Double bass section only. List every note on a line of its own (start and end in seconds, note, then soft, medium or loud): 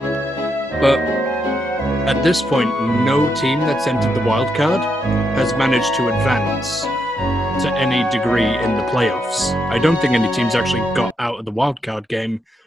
0.72 1.01 D#2 medium
1.79 2.09 C#2 medium
2.88 3.17 G#1 medium
3.96 4.25 G#1 medium
5.03 5.32 G#1 medium
6.11 6.40 G#1 medium
7.18 7.48 F#1 medium
8.27 8.56 B1 medium
9.40 9.72 F#1 medium
10.58 10.90 F#1 medium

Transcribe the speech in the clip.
But at this point, no team that's entered the wildcard has managed to advance to any degree in the playoffs. I don't think any teams actually got out of the wildcard game